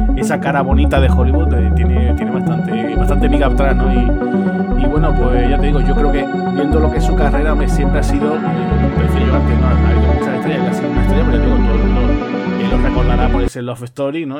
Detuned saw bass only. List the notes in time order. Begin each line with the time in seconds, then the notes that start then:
Already playing: F#1
0.71 C#2
0.96 D2
2.96 G1
4.71 D1
4.96 D#1
6.71 C#2
6.96 F#1
8.71 C#2
8.96 D2
10.96 G1
12.71 D1
12.96 D#1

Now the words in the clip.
esa cara bonita de Hollywood, eh, tiene, tiene bastante, bastante miga atrás, ¿no? Y, y bueno, pues ya te digo, yo creo que viendo lo que es su carrera, me siempre ha sido, eh, como te decía yo antes, ¿no? Ha habido muchas estrellas, él ha sido una estrella, pero ya te digo, todo el mundo eh, lo recordará por ese Love Story, ¿no?